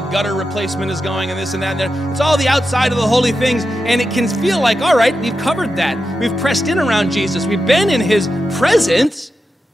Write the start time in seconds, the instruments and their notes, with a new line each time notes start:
Already playing: synth drone F#2 C#3, analog synth pad C#3 C#4 F#4, cello F#3, ambient pad F#5
2.64 analog synth pad E4
2.71 cello G3
3.32 cello A3
3.91 cello G3
5.09 cello G3
5.69 cello F#3